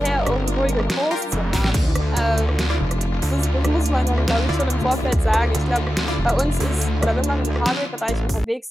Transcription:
<<
  \new Staff \with { instrumentName = "Supersaw synth" } { \time 4/4 \key d \minor \tempo 4 = 142 r2 r8 <f' g' bes'>16 r4 r16 | r2 r16 <e' f' d''>16 r4. | r2 r8 <e' f' d''>16 r4 r16 | r2 r16 <e' f' d''>16 r4. |
r1 | }
  \new Staff \with { instrumentName = "String section" } { \time 4/4 \key d \minor << { <g f' bes'>1 | <d e' f'>1~ | <d e' f'>1~ | <d e' f'>1~ |
<d e' f'>1 | } \\ { d'1~ | d'1~ | d'1~ | d'1~ |
d'1 | } >> }
  \new Staff \with { instrumentName = "Detuned saw bass" } { \clef bass \time 4/4 \key d \minor g,,8 r2 r8 f,,8 r8 | r4 d,4. r4 d,8~ | d,8 r2 d,8 r4 | r4 d,4. r4 d,8~ |
d,8 r2. r8 | }
  \new Staff \with { instrumentName = "Wobble bass" } { \clef bass \time 4/4 \key d \minor r8 g,,4. r4. a,,8 | d,4 r4. f,,4 r8 | r8 d,4. d,8 r8. d,8 d,16 | d,4 r4. f,,4 r8 |
r8 d,4. r4 a,,4 | }
  \new DrumStaff \with { instrumentName = "Drums" } \drummode { \time 4/4 hh8 <hh ss>8 hh8 hh16 ss16 <hh sn>8. hh16 hh8 <hho bd sn>16 sn16 | <cymc hh bd>8 <hh ss>8 hh8 hh16 ss16 <hh sn>8. <hh ss>16 hh8 hho8 | hh8 <hh ss>8 hh8 hh16 ss16 <hh sn>8. hh16 hh8 hho8 | <hh bd>8 <hh ss>8 hh8 hh16 ss16 <hh sn>8. <hh ss>16 hh8 hho8 |
hh8 <hh ss>8 hh8 hh16 ss16 <hh sn>8. hh16 hh8 <hho bd>8 | }
>>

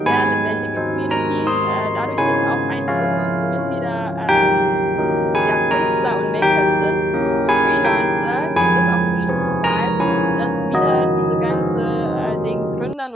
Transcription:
\new Staff \with { instrumentName = "Church bells" } { \time 3/4 \key aes \major \tempo 4 = 84 << { aes''4. bes''8 c'''4 | aes''4 f''4 r4 | g''4. aes''8 bes''4 | g''4. aes''8 g''4 |
aes''4. bes''8 aes''4 | ees''2~ ees''8 r8 | } \\ { aes4 <ees' c''>4 <ees' c''>4 | des'4 <f' des''>4 <f' des''>4 | ees4 <ees' bes'>4 <ees' bes'>4 | ees4 <des' bes'>4 <des' bes'>4 |
f4 <c' aes'>4 <des' f' aes'>4 | ees'4 <aes' c''>4 <ees' g' bes'>4 | } >> }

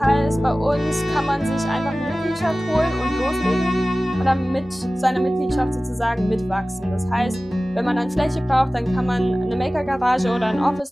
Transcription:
<<
  \new Staff \with { instrumentName = "Cello" } { \time 4/4 \key b \dorian \tempo 4 = 89 r4 fis'4 e'8. d'16 e'8 fis'8~ | fis'2. r4 | r1 | r2. b8 cis'8 | }
  \new Staff \with { instrumentName = "Nylon-string guitar" } { \time 4/4 \key b \dorian << { <e b e' a'>8 a'4 e'2~ e'8 | b8 d'4 d'4. b8 fis'8 | d'4. fis'4 a16 b8. d'8 | d'4. fis'4 b4 d'8 | } \\ { a,4 e4 a,4 gis,8 a,8 | b,4 fis4 fis,4 fis4 | b,4 fis4 fis,4 fis4 | b,4 fis4 fis,4 fis4 | } >> }
  \new Staff \with { instrumentName = "Fretless electric bass" } { \clef bass \time 4/4 \key b \dorian a,,1 | b,,1 | b,,1 | b,,1 | }
>>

